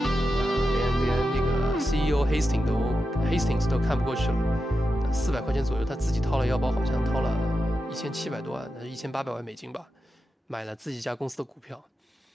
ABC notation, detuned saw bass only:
X:1
M:4/4
L:1/16
Q:1/4=116
K:Am
V:1 name="Detuned saw bass" clef=bass
E,,,2 E,,, z E,,,2 E,,,2 E,,, z E,,, E,,, E,,, z E,,,2 | A,,,2 A,,,2 A,,,2 A,,, z A,,,2 A,,, A,,, A,,,2 A,,, z | A,,,2 A,,, z A,,,2 A,,,2 A,,, z A,,, A,,, A,,, z A,,,2 | A,,,12 z4 |
z16 |]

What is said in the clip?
呃，连连那个 CEO Hastings 都 Hastings 都看不过去了。四百块钱左右，他自己掏了腰包，好像掏了一千七百多万，那是一千八百万美金吧，买了自己家公司的股票。